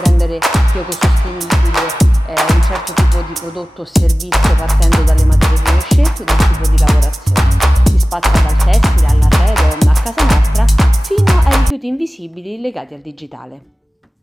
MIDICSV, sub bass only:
0, 0, Header, 1, 2, 480
1, 0, Start_track
1, 0, Tempo, 487805
1, 58, Time_signature, 4, 2, 24, 8
1, 11516, End_track
2, 0, Start_track
2, 0, Title_t, "Sub bass"
2, 0, Program_c, 0, 38
2, 59, Note_on_c, 0, 37, 105
2, 166, Note_off_c, 0, 37, 0
2, 433, Note_on_c, 0, 32, 106
2, 986, Note_off_c, 0, 32, 0
2, 1017, Note_on_c, 0, 37, 84
2, 1125, Note_off_c, 0, 37, 0
2, 1152, Note_on_c, 0, 35, 94
2, 1392, Note_on_c, 0, 32, 101
2, 1407, Note_off_c, 0, 35, 0
2, 1479, Note_off_c, 0, 32, 0
2, 1740, Note_on_c, 0, 37, 106
2, 1846, Note_off_c, 0, 37, 0
2, 2349, Note_on_c, 0, 32, 111
2, 2905, Note_off_c, 0, 32, 0
2, 3896, Note_on_c, 0, 37, 104
2, 4004, Note_off_c, 0, 37, 0
2, 4270, Note_on_c, 0, 32, 105
2, 4825, Note_off_c, 0, 32, 0
2, 4858, Note_on_c, 0, 37, 89
2, 4965, Note_off_c, 0, 37, 0
2, 4993, Note_on_c, 0, 35, 96
2, 5231, Note_on_c, 0, 32, 103
2, 5246, Note_off_c, 0, 35, 0
2, 5318, Note_off_c, 0, 32, 0
2, 5579, Note_on_c, 0, 37, 104
2, 5686, Note_off_c, 0, 37, 0
2, 6193, Note_on_c, 0, 32, 105
2, 6746, Note_off_c, 0, 32, 0
2, 7258, Note_on_c, 0, 42, 82
2, 7457, Note_off_c, 0, 42, 0
2, 7502, Note_on_c, 0, 37, 85
2, 7607, Note_off_c, 0, 37, 0
2, 7635, Note_on_c, 0, 35, 96
2, 7720, Note_off_c, 0, 35, 0
2, 7737, Note_on_c, 0, 37, 103
2, 7845, Note_off_c, 0, 37, 0
2, 8116, Note_on_c, 0, 32, 105
2, 8668, Note_off_c, 0, 32, 0
2, 8700, Note_on_c, 0, 37, 87
2, 8806, Note_off_c, 0, 37, 0
2, 8833, Note_on_c, 0, 35, 97
2, 9074, Note_on_c, 0, 32, 100
2, 9089, Note_off_c, 0, 35, 0
2, 9159, Note_off_c, 0, 32, 0
2, 9422, Note_on_c, 0, 37, 101
2, 9527, Note_off_c, 0, 37, 0
2, 10032, Note_on_c, 0, 32, 108
2, 10586, Note_off_c, 0, 32, 0
2, 11233, Note_on_c, 0, 37, 82
2, 11319, Note_off_c, 0, 37, 0
2, 11341, Note_on_c, 0, 32, 86
2, 11447, Note_off_c, 0, 32, 0
2, 11475, Note_on_c, 0, 32, 87
2, 11516, Note_off_c, 0, 32, 0
2, 11516, End_track
0, 0, End_of_file